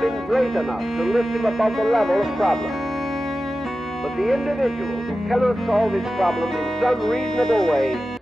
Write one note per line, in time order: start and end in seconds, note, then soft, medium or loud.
0.00 2.22 D#2 soft
0.00 2.22 D#3 soft
0.00 2.17 A#3 soft
0.00 0.27 C#4 medium
0.00 2.17 C#4 soft
0.00 2.25 F#4 soft
0.29 0.74 A#3 medium
0.78 1.75 A#3 medium
1.74 2.24 C#4 medium
2.22 5.08 D#2 soft
2.22 6.04 D#3 soft
2.22 2.71 A#3 soft
2.22 2.30 D#4 medium
2.22 2.72 D#4 soft
2.22 2.73 F#4 soft
2.28 2.37 C#4 medium
2.36 2.70 D#4 medium
2.69 3.66 C#4 medium
2.69 6.06 D#4 soft
2.74 3.66 F#4 soft
3.65 4.15 B3 medium
3.65 5.98 F#4 soft
4.13 4.60 A#3 medium
4.61 5.11 A#3 medium
5.08 5.56 F2 soft
5.08 5.56 G#3 medium
5.56 6.03 F#2 soft
5.56 6.05 A#3 medium
6.04 8.17 G#2 soft
6.04 8.17 D#3 soft
6.04 6.53 B3 medium
6.04 6.52 B3 soft
6.04 6.52 F#4 soft
6.04 6.53 B4 medium
6.51 6.98 D#4 medium
6.51 8.17 F#4 soft
6.51 7.47 B4 soft
6.99 7.95 D#4 medium
7.94 8.17 B3 medium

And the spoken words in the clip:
been great enough to lift him above the level of problem. But the individual who cannot solve his problem in some reasonable way